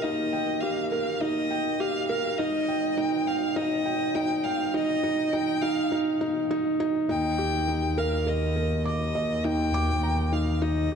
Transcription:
Already playing: double bass section D#2, felt piano D#4 G4 A#4 G5
0.03 felt piano D#4, violin D#5
0.33 felt piano G5
0.61 felt piano G4, violin F5
0.91 felt piano A#4, violin F5
1.21 felt piano D#4, violin D#5
1.51 felt piano G5
1.80 felt piano G4, violin F5
2.09 felt piano A#4, violin F5
2.38 double bass section G#1, felt piano D#4, violin D#5
2.68 felt piano G5
2.97 felt piano D#4, violin G5
3.27 violin F5, felt piano G5
3.56 felt piano D#4, violin D#5
3.86 felt piano G5
4.15 felt piano D#4, violin G5
4.44 violin F5, felt piano G5
4.74 felt piano D#4, violin D#5
5.03 felt piano D#4
5.33 felt piano D#4, violin G5
5.62 felt piano D#4, violin F5
5.92 felt piano D#4
6.21 felt piano D#4
6.51 felt piano D#4
6.80 felt piano D#4
7.09 double bass section D#2, felt piano D#4, violin G5
7.38 felt piano G4
7.68 felt piano D#4
7.98 felt piano A#4, violin F5
8.27 felt piano A#4, violin D#5
8.56 felt piano A#4
8.85 violin D#5, felt piano D6
9.15 felt piano D#5
9.45 felt piano D#4, violin G5
9.74 felt piano D6
10.03 felt piano A#5
10.32 felt piano D#4, violin F5
10.62 felt piano D#4, violin D#5
10.92 felt piano G4

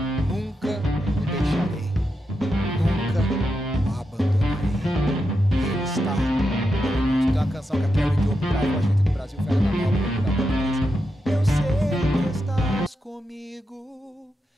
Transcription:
Already playing: distorted electric guitar C3 C4
0.18 distorted electric guitar G2, kick, open hi-hat
0.30 muted distorted electric guitar stroke
0.63 distorted electric guitar G2, snare, open hi-hat
0.84 distorted electric guitar D3 D4, kick
0.95 distorted electric guitar G2, snare
1.07 distorted electric guitar G2, kick, open hi-hat
1.18 muted distorted electric guitar stroke
1.28 distorted electric guitar F3 F4
1.39 distorted electric guitar D3 D4, kick
1.50 distorted electric guitar F2 F3, snare, open hi-hat
1.62 distorted electric guitar G2
1.73 distorted electric guitar G2
1.96 kick, open hi-hat
2.30 muted distorted electric guitar stroke
2.41 distorted electric guitar G2, snare, open hi-hat
2.52 distorted electric guitar G2 G3, kick
2.64 distorted electric guitar F3 F4
2.75 distorted electric guitar G2, snare
2.85 distorted electric guitar G2 G3, kick, open hi-hat
2.97 distorted electric guitar A#2 A#3
3.08 distorted electric guitar G2
3.19 distorted electric guitar G2 G3, kick, snare
3.30 snare, open hi-hat
3.40 distorted electric guitar C3 C4, kick
3.74 distorted electric guitar G2, kick, open hi-hat
3.86 muted distorted electric guitar stroke
4.19 distorted electric guitar G2, snare, open hi-hat
4.41 distorted electric guitar D3 D4, kick
4.53 distorted electric guitar G2, snare
4.63 distorted electric guitar G2, kick, open hi-hat
4.74 muted distorted electric guitar stroke
4.84 distorted electric guitar F3 F4
4.95 distorted electric guitar D3 D4, kick, snare
5.07 distorted electric guitar F2 F3, snare, open hi-hat
5.17 distorted electric guitar G2
5.29 distorted electric guitar G2
5.51 distorted electric guitar C3 C4, kick, open hi-hat
5.62 distorted electric guitar G2 G3
5.73 distorted electric guitar F3 F4
5.95 distorted electric guitar G2 G3, snare, open hi-hat
6.18 distorted electric guitar C3 C4, kick
6.30 snare
6.38 distorted electric guitar G2 G3, kick, crash
6.50 distorted electric guitar A#2 A#3
6.61 distorted electric guitar G2
6.72 distorted electric guitar G2 G3, kick, snare
6.83 snare, open hi-hat
6.95 distorted electric guitar C3 C4, kick
7.27 distorted electric guitar G2, kick, open hi-hat
7.41 muted distorted electric guitar stroke
7.72 distorted electric guitar G2, snare, open hi-hat
7.95 distorted electric guitar D3 D4, kick
8.07 distorted electric guitar G2
8.18 distorted electric guitar G2, kick, open hi-hat
8.30 muted distorted electric guitar stroke
8.42 distorted electric guitar F3 F4
8.51 distorted electric guitar D3 D4, kick
8.61 distorted electric guitar F2 F3, snare, open hi-hat
8.74 distorted electric guitar G2
8.84 distorted electric guitar G2
9.06 kick, open hi-hat
9.38 muted distorted electric guitar stroke
9.49 distorted electric guitar G2, snare, open hi-hat
9.60 distorted electric guitar G2 G3, kick
9.72 distorted electric guitar F3 F4
9.82 distorted electric guitar G2, snare
9.92 distorted electric guitar G2 G3, kick, open hi-hat
10.04 distorted electric guitar A#2 A#3
10.16 distorted electric guitar G2
10.27 distorted electric guitar G2 G3, kick, snare
10.38 snare, open hi-hat
10.49 distorted electric guitar C3 C4, kick
10.81 distorted electric guitar G2, kick, open hi-hat
10.94 muted distorted electric guitar stroke
11.26 distorted electric guitar G2, snare, open hi-hat
11.47 distorted electric guitar D3 D4, kick
11.59 distorted electric guitar G2
11.70 distorted electric guitar G2, kick, open hi-hat
11.81 muted distorted electric guitar stroke
11.92 distorted electric guitar F3 F4
12.03 distorted electric guitar D3 D4, kick, snare
12.12 distorted electric guitar F2 F3, snare, open hi-hat
12.24 distorted electric guitar G2
12.35 distorted electric guitar G2
12.58 distorted electric guitar C3 C4, kick, open hi-hat
12.69 distorted electric guitar G2 G3
12.79 distorted electric guitar F3 F4

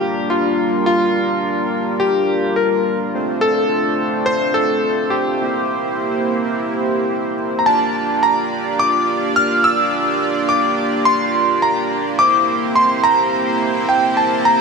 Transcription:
Already playing: supersaw synth G3 A#3 D4 F4 A#4, electric grand piano G4
0.30 electric grand piano F4
0.86 electric grand piano F4
2.00 electric grand piano G4
2.56 electric grand piano A#4
3.14 supersaw synth A3 C4 D4 C5
3.41 electric grand piano A4
4.26 electric grand piano C5
4.54 electric grand piano A4
5.10 electric grand piano G4
5.41 supersaw synth A#3 C4 E4 G4
7.59 electric grand piano A#5
7.66 supersaw synth A#3 D4 F4 G4 D5, electric grand piano A5
8.23 electric grand piano A#5
8.79 electric grand piano D6
9.36 electric grand piano F6
9.64 electric grand piano E6
10.49 electric grand piano D6
11.05 electric grand piano C6
11.62 electric grand piano A#5
12.19 supersaw synth C4 E4 C5, electric grand piano D6
12.76 electric grand piano C6
13.04 electric grand piano A#5
13.89 electric grand piano G5
14.17 electric grand piano A5
14.45 electric grand piano A#5

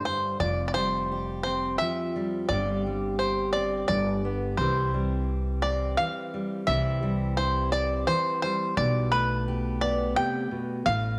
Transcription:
Already playing: steel-string acoustic guitar D3 D4 G4
0.05 steel-string acoustic guitar G2, five-string banjo C5
0.40 upright bass F1, steel-string acoustic guitar F2, five-string banjo D5
0.68 five-string banjo D5
0.74 steel-string acoustic guitar G3, five-string banjo C5
1.12 steel-string acoustic guitar G4
1.43 steel-string acoustic guitar C4, five-string banjo C5
1.78 steel-string acoustic guitar F3, five-string banjo E5
2.16 steel-string acoustic guitar G3
2.49 upright bass G1, steel-string acoustic guitar G2 D3 G3 C4, five-string banjo D5
2.53 steel-string acoustic guitar G4
2.86 steel-string acoustic guitar G3
3.19 steel-string acoustic guitar G4, five-string banjo C5
3.53 steel-string acoustic guitar C4, five-string banjo D5
3.88 upright bass G1, steel-string acoustic guitar G2, five-string banjo D5
4.25 steel-string acoustic guitar B3
4.57 upright bass C2, steel-string acoustic guitar C3 E3 G3 C4, five-string banjo C5
4.62 steel-string acoustic guitar E4
4.94 steel-string acoustic guitar G3
5.62 steel-string acoustic guitar C4, five-string banjo D5
5.97 steel-string acoustic guitar E3, five-string banjo F5
6.34 steel-string acoustic guitar G3
6.67 upright bass C2, steel-string acoustic guitar C3 E3 G3 C4 E4, five-string banjo E5
7.03 steel-string acoustic guitar G3
7.37 steel-string acoustic guitar E4, five-string banjo C5
7.72 steel-string acoustic guitar C4, five-string banjo D5
8.07 steel-string acoustic guitar E3, five-string banjo C5
8.42 steel-string acoustic guitar G3, five-string banjo C5
8.77 upright bass B1, steel-string acoustic guitar B2, five-string banjo D5
9.12 steel-string acoustic guitar A3, five-string banjo B4
9.48 steel-string acoustic guitar G4
9.81 steel-string acoustic guitar B3, five-string banjo D5
10.16 steel-string acoustic guitar C3, five-string banjo G5
10.51 steel-string acoustic guitar B2
10.86 upright bass A1, steel-string acoustic guitar A2, five-string banjo F5

